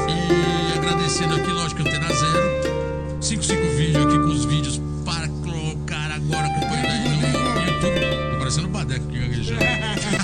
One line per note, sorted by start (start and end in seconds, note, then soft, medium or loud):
0.00 1.61 D2 medium
0.00 0.42 G4 medium
0.00 0.91 A4 medium
0.00 0.49 C5 medium
0.00 0.31 D5 medium
0.30 1.64 F4 medium
0.43 0.49 G4 medium
0.49 0.58 G4 soft
0.58 0.69 G4 soft
0.69 0.75 G4 soft
0.75 0.82 G4 soft
0.82 0.90 G4 soft
0.91 0.97 G4 medium
0.97 1.07 G4 soft
1.07 1.15 G4 soft
1.15 1.22 G4 soft
1.23 1.29 G4 medium
1.29 1.36 G4 soft
1.37 1.44 G4 medium
1.44 2.70 G4 soft
1.62 6.00 D2 medium
1.86 2.78 E5 medium
2.10 3.08 D5 medium
2.34 3.40 C5 medium
2.65 3.78 A#4 medium
3.49 4.66 A4 medium
3.95 5.44 D4 medium
6.01 10.17 D2 medium
6.33 7.16 G5 medium
6.62 6.90 F5 medium
6.84 7.11 E5 medium
7.05 7.29 F5 medium
7.23 7.52 E5 medium
7.34 7.67 D5 medium
7.46 7.62 F5 medium
7.56 8.01 E5 medium
7.68 7.96 D5 medium
7.83 8.89 C5 medium
7.96 8.11 D5 medium
8.02 8.95 E5 medium
8.11 9.10 D5 medium
9.61 10.03 E5 medium
9.97 10.17 F5 medium
10.13 10.17 E5 medium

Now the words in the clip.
É E agradecendo aqui, lógico, Antena Zero. 55 vídeo aqui com os vídeos para colocar agora acompanhando aí no. YouTube. Tô parecendo o Badeco aqui gaguejando.